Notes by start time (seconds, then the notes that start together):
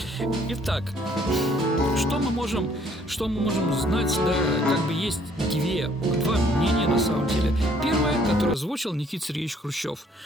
0.00 C2, brush sweep
0.20 A3 A#3 D4 E4
0.32 snare, hi-hat pedal
0.63 G2, brush sweep, kick
0.95 C3 E4, hi-hat pedal
1.06 snare
1.16 snare
1.26 B1 C#3 A3 B3 C#4 F#4, brush sweep, kick, crash
1.58 E3 A4, snare, hi-hat pedal
1.77 F#2 C#3 A3 C#4 D4 F#4 A4, kick, ride
1.89 D2, brush sweep
2.09 B2 D4
2.21 snare, hi-hat pedal
2.42 snare
2.52 E2 G3 B3 D4 F#4, brush sweep, kick
2.85 snare, hi-hat pedal
3.05 muted upright bass stroke
3.17 A1, brush sweep, kick
3.36 G3 B3 C#4 G4
3.49 C#3 E4, snare, hi-hat pedal
3.67 muted upright bass stroke
3.80 D2 D3 F#4, brush sweep, kick
4.12 F#3 A4, snare, hi-hat pedal
4.30 D3 F#4, kick, ride
4.43 A2, brush sweep
4.61 F#3 A3 C#4 E4
4.65 C#3
4.76 snare, hi-hat pedal
5.07 F2, brush sweep, kick
5.39 D#2 G3 A3 C4 D#4, snare, hi-hat pedal
5.59 snare
5.70 C2, brush sweep, kick
6.02 G3 A3 C4 F4, snare, hi-hat pedal
6.13 high tom
6.25 high tom
6.33 D2 A#2 D4, brush sweep, kick, snare, crash
6.51 A#2 D4, kick
6.65 D#2 D3 F4, snare, hi-hat pedal
6.84 A#2 G3 A3 C4 D4 F4
6.96 F2 A2 C4, brush sweep, kick, snare
7.16 muted upright bass stroke
7.28 C#2, kick, snare, hi-hat pedal
7.60 D2 C3 F4, brush sweep, kick, snare
7.79 C3 D#4
7.91 C2 D3 F4, kick, snare, hi-hat pedal
8.10 A#2 D4, muted upright bass stroke, snare
8.22 G1 G#2 B3, brush sweep, kick, snare
8.43 F3 G#3 B3 D4 G4